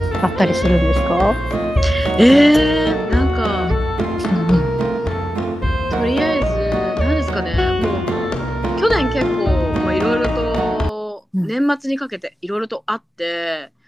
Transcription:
Already playing: upright bass F2, accordion A#4, alto saxophone A#4
0.12 nylon-string guitar F3 A3 C4 F4, alto saxophone A4, accordion A4, davul high
0.28 davul high
0.36 nylon-string guitar F3 A3 C4, alto saxophone C5, accordion C5, davul high
0.40 nylon-string guitar F4
0.62 upright bass C2, accordion C#5, alto saxophone C#5, davul high
0.81 davul high
0.95 nylon-string guitar F3 A3 C4 F4, davul high
1.08 davul high
1.17 upright bass A#1, alto saxophone C5, accordion C5, davul high
1.36 davul high
1.51 nylon-string guitar F3 A3 C4 F4, alto saxophone D#5, accordion D#5, davul high
1.64 davul high
1.76 upright bass D#2, alto saxophone C#5, accordion C#5, davul low
2.06 nylon-string guitar F#3 A#3 D#4 F#4, davul high
2.19 davul high
2.30 nylon-string guitar F#3 A#3 D#4 F#4, davul high
2.44 davul high
2.54 upright bass A#1, alto saxophone A#4, accordion A#4, davul high
2.71 davul high
2.85 nylon-string guitar F#3 A#3 D#4 F#4, alto saxophone A4, davul high
2.89 accordion A4
3.01 alto saxophone A4, davul high
3.09 upright bass D#2, alto saxophone F#4, accordion F#4 A4, davul high, davul low
3.30 davul high
3.44 nylon-string guitar F#3 A#3 D#4 F#4, davul high
3.59 davul high
3.70 upright bass F2, accordion A4, alto saxophone A4, davul low
3.98 nylon-string guitar F3 A3 C4 F4, alto saxophone F4, accordion F4, davul high
4.12 davul high
4.23 nylon-string guitar F3 A3 C4 F4, alto saxophone A4, accordion A4, davul high
4.48 upright bass C2, accordion A#4, alto saxophone A#4, davul high
4.65 davul high
4.78 nylon-string guitar F3 A3 C4 F4, davul high
4.94 davul high
5.06 upright bass F2, alto saxophone A4, accordion A4, davul high
5.22 davul high
5.35 nylon-string guitar F3 A3 C4 F4, davul high
5.52 davul high
5.62 upright bass D#2, alto saxophone C5, accordion C5, davul low
5.91 nylon-string guitar F#3 A#3 D#4 F#4, alto saxophone A#4, accordion A#4, davul high
6.06 davul high
6.16 nylon-string guitar F#3 A#3 D#4 F#4, alto saxophone C#5, accordion C#5, davul high
6.41 upright bass A#1, alto saxophone D#5, accordion D#5, davul high
6.58 davul high
6.72 nylon-string guitar F#3 A#3 D#4 F#4, davul high
6.85 davul high
6.97 upright bass D#2, alto saxophone C#5, davul high
7.01 accordion C#5
7.12 davul high
7.28 nylon-string guitar F#3 A#3 D#4 F#4, davul high
7.42 davul high
7.54 upright bass F2, davul low
7.58 alto saxophone F#4, accordion F#4
7.81 nylon-string guitar F3 A3 C4 F4, davul high
7.86 alto saxophone F4, accordion F4
7.95 davul high
8.07 nylon-string guitar F3 A3 C4 F4, accordion A4, davul high
8.11 alto saxophone A4
8.32 upright bass C2, alto saxophone A#4, davul high
8.37 accordion A#4
8.48 davul high
8.63 nylon-string guitar F3 A3 C4 F4, davul high
8.78 davul high
8.90 upright bass A#1, alto saxophone A4, accordion A4, davul high
9.06 davul high
9.20 nylon-string guitar F3 A3 C4 F4, alto saxophone F4, accordion F4, davul high
9.34 davul high
9.46 upright bass D#2, alto saxophone D#4, accordion D#4, davul low
9.61 davul high
9.74 nylon-string guitar F#3 A#3 D#4 F#4, davul high
9.88 davul high
10.00 nylon-string guitar F#3 A#3 D#4 F#4, davul high
10.13 davul high
10.24 upright bass A#1, davul high
10.41 davul high
10.55 nylon-string guitar F#3 A#3 D#4 F#4, davul high
10.80 upright bass D#2, davul high, davul low

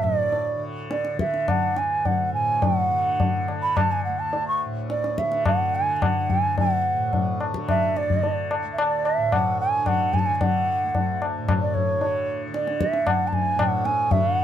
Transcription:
Already playing: tanpura D2 A2 D3
0.03 bansuri D5, tabla ge
0.32 tabla tin
0.55 tanpura D3
0.91 bansuri D5, tabla te
1.05 tabla te
1.15 tanpura D3
1.19 bansuri E5, tabla ke
1.34 tabla te
1.48 bansuri F#5, tabla na, tabla ge
1.74 tanpura D2, bansuri G#5, tabla te
2.05 bansuri F#5, tabla tin, tabla ge
2.31 tanpura A2, bansuri G#5
2.62 bansuri F#5, tabla tin, tabla ge
2.90 tanpura D3
3.20 tabla tin, tabla ge
3.48 tanpura D3, tabla na
3.62 bansuri B5
3.77 bansuri A5, tabla na, tabla ge
3.92 bansuri G#5
4.05 tanpura D2, bansuri F#5
4.20 bansuri A5
4.33 tabla tin
4.48 bansuri C#6
4.65 tanpura A2
4.90 bansuri D5, tabla te
5.04 tabla te
5.18 bansuri E5, tabla ke
5.23 tanpura D3
5.32 tabla te
5.46 bansuri F#5, tabla na, tabla ge
5.75 bansuri G#5
5.80 tanpura D3
5.96 bansuri G#5
6.02 bansuri F#5, tabla na, tabla ge
6.30 bansuri G#5, tabla ge
6.37 tanpura D2
6.58 bansuri F#5, tabla tin, tabla ge
6.94 tanpura A2
7.13 tabla tin, tabla ge
7.41 tabla na
7.50 tanpura D3
7.54 tabla ke
7.69 bansuri E5, tabla na, tabla ge
7.96 bansuri D5, tabla te
8.07 tanpura D3, tabla ge
8.23 tabla tin
8.51 tabla na
8.63 tanpura D2
8.73 bansuri E5
8.78 bansuri D5, tabla na
9.05 bansuri E5, tabla na
9.18 tanpura A2
9.32 bansuri F#5, tabla na, tabla ge
9.61 bansuri G#5
9.74 tanpura D3
9.86 bansuri F#5, tabla na, tabla ge
10.14 bansuri G#5, tabla ge
10.19 bansuri A5
10.26 tanpura D3, bansuri G#5
10.35 bansuri G#5
10.41 bansuri F#5, tabla tin, tabla ge
10.84 tanpura D2
10.95 tabla tin, tabla ge
11.22 tabla na
11.38 tanpura A2
11.49 tabla na, tabla ge
11.62 bansuri D5
11.74 bansuri C#5, tabla ge
11.93 tanpura D3
12.01 tabla tin
12.48 tanpura D3
12.54 bansuri D5, tabla te
12.67 tabla te
12.81 bansuri E5, tabla ke
12.93 tabla te
13.02 tanpura D2
13.07 bansuri F#5, tabla na, tabla ge
13.28 bansuri A5
13.33 bansuri G#5, tabla ge
13.55 tanpura A2
13.59 bansuri F#5, tabla na, tabla ge
13.85 bansuri G#5, tabla te
14.08 tanpura D3, bansuri E5, tabla tin, tabla ge
14.35 bansuri F#5

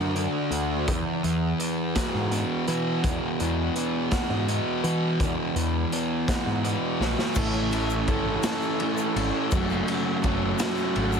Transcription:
Already playing: picked electric bass F#2, distorted electric guitar D3 D4 F#4
0.16 distorted electric guitar D4, closed hi-hat
0.51 picked electric bass D2, distorted electric guitar F#4, closed hi-hat
0.88 distorted electric guitar E2, picked electric bass E2, kick, closed hi-hat
1.23 picked electric bass E2, distorted electric guitar E3, closed hi-hat
1.59 distorted electric guitar B3, closed hi-hat
1.95 distorted electric guitar F#4, kick, snare, closed hi-hat
2.14 picked electric bass G#2
2.31 distorted electric guitar B3, closed hi-hat
2.67 picked electric bass E3, distorted electric guitar F#4, closed hi-hat
3.03 distorted electric guitar E2, picked electric bass E2, kick, closed hi-hat
3.40 picked electric bass E2, distorted electric guitar E3, closed hi-hat
3.75 distorted electric guitar B3, closed hi-hat
4.11 distorted electric guitar F#4, kick, snare, closed hi-hat
4.30 picked electric bass G#2
4.48 distorted electric guitar B3, closed hi-hat
4.84 picked electric bass E3, distorted electric guitar F#4, closed hi-hat
5.20 picked electric bass E2, distorted electric guitar E2, kick, closed hi-hat
5.55 picked electric bass E2, distorted electric guitar E3, closed hi-hat
5.92 distorted electric guitar B3, closed hi-hat
6.28 distorted electric guitar F#4, kick, snare, closed hi-hat
6.46 picked electric bass G#2
6.64 distorted electric guitar B3, closed hi-hat
7.00 picked electric bass A#1, distorted electric guitar F#4, snare
7.19 snare
7.35 picked electric bass A1, distorted electric guitar A2 E3 A3 C#4, transistor combo organ A4 E5 G#5 C#6, kick, crash, shaker
7.39 distorted electric guitar A4
7.53 shaker
7.71 distorted electric guitar A3 C#4 A4, ride, shaker
7.90 shaker
8.07 picked electric bass G#1, distorted electric guitar E3 A3 C#4 A4, kick, ride, shaker
8.43 distorted electric guitar A3 C#4 A4, snare, ride, shaker
8.62 shaker
8.80 distorted electric guitar E3 A3 C#4 A4, ride
8.97 shaker
9.16 picked electric bass G#1, distorted electric guitar C#4 A4, ride
9.20 distorted electric guitar A3
9.51 picked electric bass F#1, distorted electric guitar F#2 C#3 F#3 A3, transistor combo organ F#5, kick, ride, shaker
9.55 distorted electric guitar C#4 F#4
9.70 shaker
9.87 distorted electric guitar A3 C#4 F#4, ride, shaker
9.92 distorted electric guitar F#3
10.23 picked electric bass F#1, distorted electric guitar F#3 A3 C#4, kick, ride, shaker
10.27 distorted electric guitar F#4
10.59 distorted electric guitar F#3 A3 C#4 F#4, snare, ride, shaker
10.77 shaker
10.96 picked electric bass G#1, distorted electric guitar F#3 A3 C#4 F#4, ride
11.12 shaker

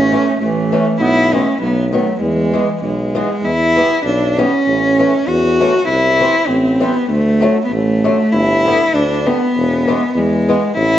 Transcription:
Already playing: tuba A1, clarinet A3, cello C#4
0.12 steel-string acoustic guitar E3 A3 C#4
0.39 tuba A1, clarinet E3, cello A3
0.72 steel-string acoustic guitar E3 A3 C#4
0.99 tuba B1, clarinet B3, cello E4
1.33 steel-string acoustic guitar E3 G#3 B3, clarinet A3, cello C#4
1.60 tuba B1, clarinet F#3, cello B3
1.93 steel-string acoustic guitar D#3 F#3 B3, clarinet F#3, cello A3
2.20 tuba E2, clarinet E3, cello G#3
2.53 steel-string acoustic guitar E3 G#3 B3
2.82 tuba B1, cello G#3
3.15 steel-string acoustic guitar E3 G#3 B3
3.43 tuba E2, cello E4
3.76 steel-string acoustic guitar E3 G3 B3
4.04 tuba B1, cello D4
4.38 steel-string acoustic guitar E3 G3 B3, cello C#4
4.67 tuba A1
4.99 steel-string acoustic guitar E3 A3 C#4
5.27 tuba E2, cello F#4
5.60 steel-string acoustic guitar E3 A3 C#4
5.87 tuba C2, cello E4
6.20 steel-string acoustic guitar E3 G3 C4
6.47 tuba A1, cello C4
6.80 steel-string acoustic guitar E3 G3 C4, cello B3
7.09 tuba D2, cello A3
7.41 steel-string acoustic guitar D3 F#3 A3
7.65 cello B3
7.70 tuba A1, cello A3
8.04 steel-string acoustic guitar D3 F#3 A3
8.33 tuba G1, cello E4
8.66 steel-string acoustic guitar D3 G3 B3
8.93 tuba D2, cello D4
9.26 steel-string acoustic guitar D3 G3 B3, cello B3
9.55 tuba E1
9.88 steel-string acoustic guitar E3 G#3 B3
10.15 tuba E2, cello G#3
10.49 steel-string acoustic guitar E3 G#3 B3
10.76 tuba A1, cello E4

